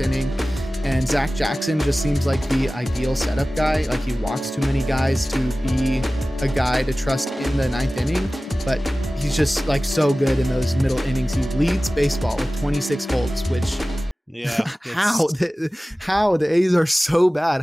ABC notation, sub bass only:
X:1
M:4/4
L:1/8
Q:"Swing 16ths" 1/4=170
K:Edor
V:1 name="Sub bass" clef=bass
E,,,2 B,,, E,,, E,,,4 | z2 B,,, E,,, E,, E,,,2 z | E,,,2 B,,, E,,, E,,,4 | z2 B,,, E,,, E,, E,,,3 |
E,,,2 B,,, E,,, E,,,4 | z2 B,,, E,,, B,,, B,,, E,,, z | E,,,2 B,,, E,,, E,,,4 | z2 B,,, E,,, E,, E,,,3 |
E,,,2 B,,, E,,, E,,,4 | z2 B,,, E,,, E,, E,,, E,,,2 |]